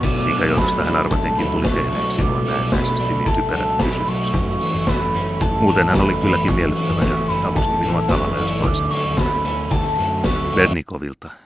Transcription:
<<
  \new Staff \with { instrumentName = "Soft synth lead" } { \time 4/4 \key b \minor \tempo 4 = 112 d'''4 b''4 a''8 b''8 cis'''4 | d'''4 b''4 a''4 b''8 cis'''8~ | cis'''4 b''4 a''8 a''8 b''4 | cis'''4. b''8 a''4 cis'''4 |
d'''8 cis'''8 b''4 a''4 cis'''4 | }
  \new Staff \with { instrumentName = "Overdriven electric guitar" } { \time 4/4 \key b \minor <b, fis a d'>8. <fis a d'>8. <b, fis a d'>4 <b, fis a d'>8 <b, fis a d'>8. <fis a d'>16 | <b, fis a d'>8. <fis a d'>8. <b, fis a d'>4 <b, fis a d'>8 <b, fis a d'>8. <fis a d'>16 | <fis, cis e a cis'>8. <e a cis'>8. <cis e a cis'>4 <cis e a cis'>8 <cis e a cis'>8. <e a cis'>16 | <fis, cis e a cis'>8. <e a cis'>8. <cis e a cis'>4 <cis e a cis'>8 <cis e a cis'>8. <e a cis'>16 |
<d fis a cis'>8. <fis a cis'>8. <d fis a cis'>4 <d fis a cis'>8 <d fis a cis'>8. <fis a cis'>16 | }
  \new Staff \with { instrumentName = "Clean electric guitar" } { \clef bass \time 4/4 \key b \minor b,8 fis8 g16 a16 d'8 a8 fis8 a8 fis8 | b,8 fis8 a8 d'8 a8 fis8 a8 fis8 | fis,8 e8 a8 cis'8 a8 e8 a8 e8 | fis,8 e8 a8 cis'8 a8 e8 a8 e8 |
d8 fis8 a8 cis'8 g16 a16 fis8 a8 fis8 | }
  \new Staff \with { instrumentName = "Picked electric bass" } { \clef bass \time 4/4 \key b \minor b,,8 r16 b,,16 b,,8 b,,8 b,,8 d,8 b,,8 b,,8 | b,,8 r16 b,,16 r8 b,,8 b,,8 cis,8 b,,8 b,,8 | fis,,8 r16 fis,,16 fis,,8 fis,,8 fis,,8 a,,8 fis,,8 fis,,8 | fis,,8 r16 fis,,16 fis,,8 fis,,8 fis,,8 a,,8 fis,,8 fis,,8 |
d,8 r16 d,16 r8 d,8 d,8 fis,8 d,8 d,8 | }
  \new DrumStaff \with { instrumentName = "Drums" } \drummode { \time 4/4 <cymc bd>8 <hho hhp>8 <hho hhp bd sn>8 <hho hhp>8 <hho hhp bd>8 <hho hhp>8 <hho hhp bd sn>8 <hho hhp>8 | <hho hhp bd>8 <hho hhp>8 <hho hhp bd sn>8 <hho hhp>8 <hho hhp bd>8 <hho hhp>8 <hho hhp bd sn>8 <hho hhp>8 | <hho hhp bd>8 <hho hhp>8 <hho hhp bd sn>8 <hho hhp>8 <hho hhp bd>8 <hho hhp>8 <hho hhp bd sn>8 <hho hhp>8 | <hho hhp bd>8 <hho hhp>8 <hho hhp bd sn>8 <hho hhp>8 <hho hhp bd>8 <hho hhp>8 <hho hhp bd sn>8 <hho hhp>8 |
<hho hhp bd>8 <hho hhp>8 <hho hhp bd sn>8 <hho hhp>8 <hho hhp bd>8 <hho hhp>8 <hho hhp bd sn>8 <hho hhp>8 | }
>>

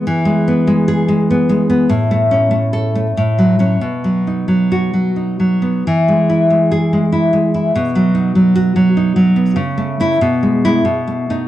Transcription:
\new Staff \with { instrumentName = "Nylon-string guitar" } { \clef bass \time 3/4 \key e \major \tempo 4 = 96 << { r4 \tuplet 3/2 { r8 gis'4 } r4 | r4 \tuplet 3/2 { r8 a'4 r4 cis'8 } | r4 \tuplet 3/2 { r8 fis'4 } r4 | r4 \tuplet 3/2 { r8 gis'4 } r4 |
r4 \tuplet 3/2 { r8 fis'4 } r4 | \tuplet 3/2 { r4 e'8 r4 e'8 r4 dis'8 } | } \\ { \tuplet 3/2 { e8 gis8 b8 gis4 gis8 b8 gis8 b8 } | \tuplet 3/2 { a,8 a8 cis'8 a4 a8 a,8 fis8 fis8 } | \tuplet 3/2 { b,8 fis8 dis'8 fis4 fis8 dis'8 fis8 b8 } | \tuplet 3/2 { e8 gis8 e'8 gis4 gis8 e'8 gis8 e'8 } |
\tuplet 3/2 { b,8 fis8 dis'8 fis4 fis8 dis'8 fis8 b8 } | \tuplet 3/2 { cis8 a8 a8 b,8 gis8 gis8 b,8 a8 a8 } | } >> }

